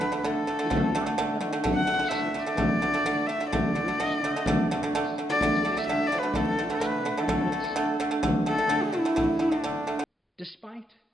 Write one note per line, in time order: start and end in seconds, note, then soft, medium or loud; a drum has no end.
0.00 0.10 D3 medium
0.00 0.10 A3 medium
0.00 0.17 B4 medium
0.12 0.21 D3 medium
0.12 0.22 A3 medium
0.12 frame drum soft
0.17 0.27 B4 medium
0.24 0.43 D3 medium
0.24 0.43 A3 medium
0.24 1.40 A4 medium
0.24 frame drum medium
0.47 0.57 D3 medium
0.47 0.57 A3 medium
0.47 frame drum soft
0.59 0.68 D3 medium
0.59 0.69 A3 medium
0.70 0.89 D3 medium
0.70 0.90 A3 medium
0.70 frame drum medium
0.95 1.04 D3 medium
0.95 1.04 A3 medium
1.06 1.16 D3 medium
1.06 1.16 A3 medium
1.06 frame drum soft
1.18 1.37 D3 loud
1.18 1.37 A3 loud
1.18 frame drum medium
1.41 1.50 D3 medium
1.41 1.51 A3 medium
1.53 1.62 D3 medium
1.53 1.62 A3 medium
1.64 1.83 D3 medium
1.64 1.83 A3 medium
1.64 frame drum medium
1.75 2.09 F#5 medium
1.87 1.97 D3 medium
1.87 1.97 A3 medium
1.99 2.09 D3 medium
1.99 2.09 A3 medium
1.99 frame drum soft
2.08 2.30 D3 medium
2.08 2.31 A3 medium
2.08 2.39 E5 medium
2.08 frame drum soft
2.34 2.44 D3 medium
2.34 2.45 A3 medium
2.34 frame drum soft
2.39 3.28 D5 medium
2.39 2.43 E5 medium
2.46 2.56 D3 medium
2.46 2.56 A3 medium
2.57 2.77 D3 medium
2.57 2.77 A3 medium
2.57 frame drum medium
2.82 2.92 D3 medium
2.82 2.92 A3 medium
2.82 frame drum medium
2.94 3.03 D3 medium
2.94 3.04 A3 medium
2.94 frame drum soft
3.05 3.25 D3 loud
3.05 3.25 A3 loud
3.05 frame drum medium
3.27 3.39 D3 medium
3.27 3.39 A3 medium
3.27 3.50 E5 medium
3.40 3.50 D3 medium
3.40 3.50 A3 medium
3.51 3.72 D3 medium
3.51 3.72 A3 medium
3.51 4.02 D5 medium
3.51 frame drum medium
3.75 3.85 D3 medium
3.75 3.86 A3 medium
3.88 3.98 D3 medium
3.88 3.98 A3 medium
3.88 frame drum soft
4.00 4.19 D3 medium
4.00 4.19 A3 medium
4.00 4.16 D#5 medium
4.00 frame drum medium
4.16 4.31 D5 medium
4.23 4.33 D3 medium
4.23 4.34 A3 medium
4.23 frame drum soft
4.31 4.45 D#5 medium
4.36 4.45 D3 medium
4.36 4.45 A3 medium
4.45 4.66 D3 medium
4.45 4.66 A3 loud
4.45 4.95 D5 medium
4.45 frame drum medium
4.71 4.80 D3 medium
4.71 4.81 A3 medium
4.81 4.92 D3 medium
4.81 4.93 A3 medium
4.81 frame drum soft
4.93 5.13 D3 loud
4.93 5.14 A3 loud
4.93 frame drum medium
5.18 5.27 D3 medium
5.18 5.28 A3 medium
5.30 5.39 D3 medium
5.30 5.39 A3 medium
5.30 5.79 D5 medium
5.41 5.61 D3 medium
5.41 5.61 A3 medium
5.41 frame drum medium
5.65 5.74 D3 medium
5.65 5.74 A3 medium
5.76 5.86 D3 medium
5.76 5.86 A3 medium
5.76 5.87 E5 loud
5.76 frame drum soft
5.87 6.08 D3 medium
5.87 6.08 A3 medium
5.87 6.09 E5 medium
5.87 frame drum medium
6.07 6.20 D5 medium
6.07 frame drum soft
6.12 6.21 D3 medium
6.12 6.21 A3 medium
6.18 6.38 B4 medium
6.23 6.33 D3 medium
6.23 6.33 A3 medium
6.34 6.54 D3 medium
6.34 6.54 A3 medium
6.34 6.48 A4 medium
6.34 frame drum medium
6.48 6.70 A4 medium
6.59 6.68 D3 medium
6.59 6.68 A3 medium
6.69 6.80 D3 medium
6.69 6.80 A3 medium
6.69 frame drum soft
6.74 7.11 B4 medium
6.80 7.01 D3 medium
6.80 7.01 A3 loud
6.80 frame drum medium
7.05 7.15 D3 medium
7.05 7.15 A3 medium
7.11 7.21 B4 medium
7.17 7.27 D3 medium
7.17 7.27 A3 medium
7.17 8.22 A4 medium
7.28 7.48 D3 medium
7.28 7.48 A3 loud
7.28 frame drum medium
7.52 7.62 D3 medium
7.52 7.62 A3 medium
7.64 7.74 D3 medium
7.64 7.74 A3 medium
7.64 frame drum soft
7.75 7.95 D3 loud
7.75 7.95 A3 loud
7.75 frame drum medium
8.00 8.09 D3 medium
8.00 8.10 A3 medium
8.00 frame drum soft
8.11 8.21 D3 medium
8.11 8.21 A3 medium
8.23 8.42 D3 medium
8.23 8.42 A3 loud
8.23 frame drum medium
8.46 8.56 D3 medium
8.46 8.56 A3 medium
8.46 8.84 A4 medium
8.58 8.68 D3 medium
8.58 8.68 A3 medium
8.58 frame drum soft
8.69 8.89 D3 medium
8.69 8.89 A3 loud
8.69 frame drum medium
8.83 9.44 E4 medium
8.93 9.03 D3 medium
8.93 9.03 A3 medium
9.05 9.15 D3 medium
9.05 9.15 A3 medium
9.16 9.36 D3 medium
9.16 9.36 A3 medium
9.16 frame drum medium
9.39 9.50 D3 medium
9.39 9.50 A3 medium
9.39 10.04 D4 medium
9.52 9.62 D3 medium
9.52 9.62 A3 medium
9.52 frame drum soft
9.64 9.83 D3 medium
9.64 9.83 A3 medium
9.64 frame drum medium
9.87 9.97 D3 medium
9.87 9.97 A3 medium
9.87 frame drum soft
9.99 10.04 D3 medium
9.99 10.04 A3 medium